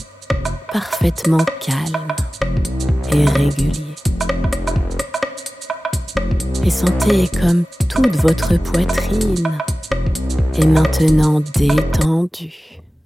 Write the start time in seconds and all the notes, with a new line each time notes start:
0.22 shaker
0.30 F1, kick, cross-stick
0.45 low woodblock, shaker
0.69 low woodblock
0.93 low woodblock, shaker
1.01 kick
1.16 shaker
1.25 cross-stick, open hi-hat
1.39 low woodblock, shaker
1.47 cross-stick
1.63 shaker
1.71 open hi-hat
1.86 shaker
1.94 low woodblock
2.09 low woodblock
2.18 kick, open hi-hat
2.33 shaker
2.41 F1, cross-stick
2.57 kick
2.65 C2, open hi-hat
2.80 shaker
2.88 C2, kick
3.04 shaker
3.12 cross-stick, open hi-hat
3.27 low woodblock, shaker
3.35 C2, cross-stick
3.51 shaker
3.59 F1, open hi-hat
3.74 shaker
3.97 shaker
4.05 F1, kick, open hi-hat
4.21 low woodblock, shaker
4.29 cross-stick
4.44 kick, low woodblock
4.53 cross-stick, open hi-hat
4.67 low woodblock, shaker
4.76 kick
4.91 shaker
4.99 cross-stick, open hi-hat
5.14 low woodblock, shaker
5.23 cross-stick
5.38 shaker
5.46 open hi-hat
5.62 shaker
5.70 low woodblock
5.85 low woodblock
5.93 kick, open hi-hat
6.08 shaker
6.15 F1, cross-stick
6.31 kick
6.39 C2, open hi-hat
6.55 shaker
6.63 C2, kick
6.78 shaker
6.87 cross-stick, open hi-hat
7.02 low woodblock, shaker
7.09 C2, cross-stick
7.25 shaker
7.32 F1, open hi-hat
7.48 shaker
7.72 shaker
7.80 kick, open hi-hat
7.94 F1, low woodblock, shaker
8.04 cross-stick
8.19 kick, low woodblock
8.26 A#1, cross-stick, open hi-hat
8.40 F1, low woodblock, shaker
8.51 kick
8.66 shaker
8.74 cross-stick, open hi-hat
8.89 low woodblock, shaker
8.98 cross-stick
9.13 shaker
9.21 open hi-hat
9.36 shaker
9.45 low woodblock
9.60 low woodblock
9.68 kick, open hi-hat
9.83 shaker
9.91 F1, cross-stick
10.06 kick
10.14 C2, open hi-hat
10.30 shaker
10.38 C2, kick
10.53 shaker
10.62 cross-stick, open hi-hat
10.77 low woodblock, shaker
10.85 C2, cross-stick
11.00 shaker
11.08 F1, open hi-hat
11.23 shaker
11.46 shaker
11.54 F1, kick, open hi-hat
11.69 low woodblock, shaker
11.78 cross-stick
11.93 kick, low woodblock
12.01 cross-stick, open hi-hat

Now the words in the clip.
parfaitement calmes et réguliers. Et sentez comme toute votre poitrine est maintenant détendue